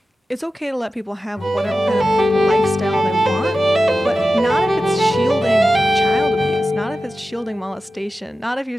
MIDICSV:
0, 0, Header, 1, 3, 480
1, 0, Start_track
1, 0, Tempo, 313480
1, 2093, Time_signature, 4, 2, 24, 8
1, 13107, End_track
2, 0, Start_track
2, 0, Title_t, "Fiddle"
2, 0, Program_c, 0, 110
2, 2160, Note_on_c, 0, 71, 62
2, 2405, Note_on_c, 0, 74, 69
2, 2428, Note_off_c, 0, 71, 0
2, 2529, Note_off_c, 0, 74, 0
2, 2538, Note_on_c, 0, 76, 50
2, 2621, Note_on_c, 0, 74, 61
2, 2644, Note_off_c, 0, 76, 0
2, 2876, Note_on_c, 0, 71, 72
2, 2899, Note_off_c, 0, 74, 0
2, 3073, Note_on_c, 0, 69, 80
2, 3095, Note_off_c, 0, 71, 0
2, 3347, Note_on_c, 0, 67, 70
2, 3370, Note_off_c, 0, 69, 0
2, 3538, Note_off_c, 0, 67, 0
2, 3546, Note_on_c, 0, 67, 82
2, 3830, Note_on_c, 0, 69, 74
2, 3853, Note_off_c, 0, 67, 0
2, 4036, Note_on_c, 0, 67, 70
2, 4059, Note_off_c, 0, 69, 0
2, 4289, Note_off_c, 0, 67, 0
2, 4298, Note_on_c, 0, 67, 64
2, 4492, Note_on_c, 0, 69, 71
2, 4515, Note_off_c, 0, 67, 0
2, 4757, Note_off_c, 0, 69, 0
2, 4767, Note_on_c, 0, 69, 78
2, 4988, Note_on_c, 0, 72, 76
2, 5011, Note_off_c, 0, 69, 0
2, 5238, Note_off_c, 0, 72, 0
2, 5247, Note_on_c, 0, 72, 63
2, 5432, Note_off_c, 0, 72, 0
2, 5452, Note_on_c, 0, 74, 83
2, 5744, Note_on_c, 0, 76, 77
2, 5767, Note_off_c, 0, 74, 0
2, 5939, Note_on_c, 0, 72, 84
2, 5962, Note_off_c, 0, 76, 0
2, 6204, Note_on_c, 0, 74, 65
2, 6227, Note_off_c, 0, 72, 0
2, 6353, Note_off_c, 0, 74, 0
2, 6361, Note_on_c, 0, 76, 56
2, 6408, Note_on_c, 0, 74, 68
2, 6431, Note_off_c, 0, 76, 0
2, 6697, Note_on_c, 0, 71, 76
2, 6720, Note_off_c, 0, 74, 0
2, 6889, Note_on_c, 0, 69, 83
2, 6912, Note_off_c, 0, 71, 0
2, 7157, Note_off_c, 0, 69, 0
2, 7167, Note_on_c, 0, 67, 63
2, 7354, Note_off_c, 0, 67, 0
2, 7366, Note_on_c, 0, 67, 77
2, 7618, Note_off_c, 0, 67, 0
2, 7645, Note_on_c, 0, 69, 76
2, 7834, Note_off_c, 0, 69, 0
2, 7844, Note_on_c, 0, 71, 72
2, 8109, Note_on_c, 0, 74, 67
2, 8132, Note_off_c, 0, 71, 0
2, 8302, Note_off_c, 0, 74, 0
2, 8311, Note_on_c, 0, 76, 82
2, 8602, Note_on_c, 0, 77, 90
2, 8625, Note_off_c, 0, 76, 0
2, 8808, Note_on_c, 0, 79, 89
2, 8831, Note_off_c, 0, 77, 0
2, 9565, Note_off_c, 0, 79, 0
2, 9765, Note_on_c, 0, 79, 59
2, 10024, Note_off_c, 0, 79, 0
2, 13107, End_track
3, 0, Start_track
3, 0, Title_t, "Harp"
3, 0, Program_c, 1, 46
3, 2087, Note_on_c, 1, 43, 52
3, 2564, Note_on_c, 1, 55, 45
3, 2574, Note_on_c, 1, 57, 39
3, 2583, Note_on_c, 1, 59, 47
3, 3046, Note_on_c, 1, 38, 67
3, 3123, Note_off_c, 1, 43, 0
3, 3513, Note_off_c, 1, 55, 0
3, 3532, Note_off_c, 1, 57, 0
3, 3532, Note_on_c, 1, 55, 40
3, 3538, Note_on_c, 1, 57, 40
3, 3546, Note_off_c, 1, 59, 0
3, 3552, Note_on_c, 1, 59, 48
3, 4008, Note_on_c, 1, 43, 59
3, 4077, Note_off_c, 1, 38, 0
3, 4077, Note_off_c, 1, 55, 0
3, 4460, Note_off_c, 1, 57, 0
3, 4461, Note_on_c, 1, 52, 40
3, 4466, Note_on_c, 1, 57, 40
3, 4476, Note_on_c, 1, 60, 46
3, 4567, Note_off_c, 1, 59, 0
3, 4954, Note_off_c, 1, 43, 0
3, 4972, Note_on_c, 1, 43, 58
3, 5409, Note_off_c, 1, 52, 0
3, 5427, Note_on_c, 1, 52, 40
3, 5433, Note_off_c, 1, 57, 0
3, 5439, Note_off_c, 1, 60, 0
3, 5439, Note_on_c, 1, 57, 38
3, 5445, Note_on_c, 1, 60, 51
3, 5937, Note_on_c, 1, 41, 49
3, 5993, Note_off_c, 1, 43, 0
3, 5993, Note_off_c, 1, 52, 0
3, 6390, Note_on_c, 1, 53, 48
3, 6393, Note_off_c, 1, 57, 0
3, 6399, Note_on_c, 1, 57, 40
3, 6405, Note_off_c, 1, 60, 0
3, 6411, Note_on_c, 1, 60, 42
3, 6884, Note_on_c, 1, 36, 71
3, 6955, Note_off_c, 1, 41, 0
3, 7322, Note_off_c, 1, 53, 0
3, 7341, Note_on_c, 1, 53, 45
3, 7342, Note_off_c, 1, 57, 0
3, 7348, Note_on_c, 1, 57, 46
3, 7349, Note_off_c, 1, 60, 0
3, 7355, Note_on_c, 1, 60, 46
3, 7840, Note_on_c, 1, 43, 59
3, 7919, Note_off_c, 1, 36, 0
3, 7919, Note_off_c, 1, 53, 0
3, 8311, Note_on_c, 1, 55, 42
3, 8317, Note_off_c, 1, 57, 0
3, 8323, Note_on_c, 1, 57, 33
3, 8332, Note_on_c, 1, 59, 46
3, 8424, Note_off_c, 1, 60, 0
3, 8711, Note_off_c, 1, 57, 0
3, 8716, Note_off_c, 1, 59, 0
3, 8785, Note_on_c, 1, 38, 62
3, 8885, Note_off_c, 1, 43, 0
3, 9264, Note_off_c, 1, 55, 0
3, 9282, Note_on_c, 1, 55, 47
3, 9295, Note_on_c, 1, 57, 38
3, 9301, Note_on_c, 1, 59, 49
3, 9680, Note_off_c, 1, 57, 0
3, 9684, Note_off_c, 1, 59, 0
3, 9762, Note_off_c, 1, 55, 0
3, 9764, Note_on_c, 1, 43, 43
3, 9775, Note_on_c, 1, 50, 45
3, 9783, Note_on_c, 1, 55, 45
3, 9788, Note_on_c, 1, 59, 45
3, 9797, Note_on_c, 1, 69, 41
3, 9801, Note_on_c, 1, 74, 48
3, 9851, Note_off_c, 1, 38, 0
3, 10024, Note_off_c, 1, 43, 0
3, 10031, Note_off_c, 1, 50, 0
3, 10032, Note_off_c, 1, 55, 0
3, 10038, Note_off_c, 1, 59, 0
3, 10040, Note_off_c, 1, 69, 0
3, 10043, Note_off_c, 1, 74, 0
3, 13107, End_track
0, 0, End_of_file